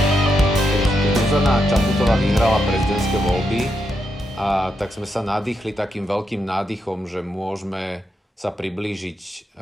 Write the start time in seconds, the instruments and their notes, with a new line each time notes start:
Already playing: picked electric bass G1, distorted electric guitar G2 D3, lead electric guitar D5
0.00 distorted electric guitar G3
0.11 lead electric guitar D#5
0.27 lead electric guitar D5
0.39 kick
0.54 picked electric bass G1, lead electric guitar C5, open hi-hat
0.85 picked electric bass G1, distorted electric guitar G2 D3 G3, lead electric guitar B4, kick
1.15 picked electric bass G1, lead electric guitar D5, snare, open hi-hat
1.46 kick
1.76 picked electric bass D2, kick, open hi-hat
2.07 picked electric bass B1, lead electric guitar C5, kick
2.37 picked electric bass C1, distorted electric guitar C2 G2 C3, kick, open hi-hat
2.68 lead electric guitar G#5
2.83 kick
2.98 picked electric bass C1, lead electric guitar G5, open hi-hat
3.28 picked electric bass C1, distorted electric guitar C2 G2 C3, lead electric guitar F5, kick
3.59 picked electric bass C1, snare, open hi-hat
3.89 picked electric bass G1, lead electric guitar D#5, kick
4.19 picked electric bass D#1, kick, open hi-hat
4.50 picked electric bass G1, lead electric guitar D#5, kick
4.80 picked electric bass C1, distorted electric guitar C2 G2 C3, kick, open hi-hat
5.26 kick
5.42 picked electric bass C1, open hi-hat
5.72 picked electric bass C1, distorted electric guitar C2 G2 C3, kick
6.03 picked electric bass C1, snare, open hi-hat
6.32 kick
6.63 picked electric bass G1, kick, snare
6.94 picked electric bass B1, mid tom
7.08 floor tom